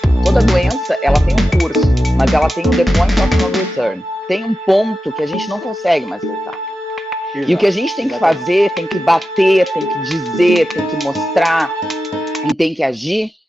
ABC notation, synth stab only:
X:1
M:4/4
L:1/16
Q:"Swing 16ths" 1/4=134
K:F#dor
V:1 name="Synth stab"
z12 z3 [B,CDA] | z6 z [B,CDA] z4 [B,CDA] [B,CDA] z2 | z12 z3 [A,DFG] | z6 z [A,DFG] z8 |
z12 z3 [A,DFG] | z6 z [A,DFG] z4 [A,DFG] [A,DFG] z2 | z16 |]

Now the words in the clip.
toda doença, ela tem um curso, mas ela tem o the point of no return. Tem um ponto que a gente não consegue mais voltar. Exato, e o que a gente tem exatamente. que fazer, tem que bater, tem que dizer, tem que mostrar, e tem que agir,